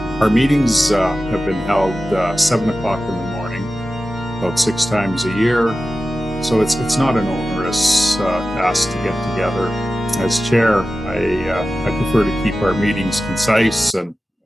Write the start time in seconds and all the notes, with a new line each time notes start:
Already playing: F#1 F#2 D#3 F#3 D#4 D#5
0.50 C#5
0.99 B4
1.25 A#4
1.50 G#1 G#2 D#3 F3 F4 B4
2.54 A#1 A#2 D3 A#3 F4 A#4
5.14 F5
5.66 D#1 D#2 D#3 A#3 F#4 D#5
6.66 F5
6.91 D#5
7.16 C#5
7.64 G#1 G#2 D#3 B3 G#4 D#5
8.61 A#1 A#2 G#3 A#3 F4 D5
9.58 A#4
10.56 D#1 D#2 F#3 A#3 D#4
11.53 F#1 F#2 D#3 A#3 D#4 C#5
12.52 G#1 G#2 D#3 G#3 D#4 B4
13.54 A#1 A#2 D3 G#3 A#3 A#4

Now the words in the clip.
Our meetings uh, have been held uh, seven o'clock in the morning, about six times a year. So it's it's not an onerous uh, task to get together. As chair, I uh, I prefer to keep our meetings concise, and